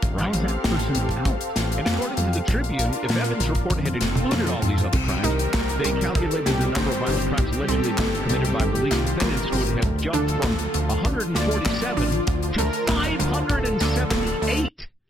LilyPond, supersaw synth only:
\new Staff \with { instrumentName = "Supersaw synth" } { \time 4/4 \key c \dorian \tempo 4 = 98 r1 | r1 | r8 bes'4. a'8 g'8 c''8. r16 | r8 a'4. g'8 f'8 bes'8. r16 |
r8 a'4. r8 d''4. | r8 bes'4 r8 a'4 a'8. r16 | }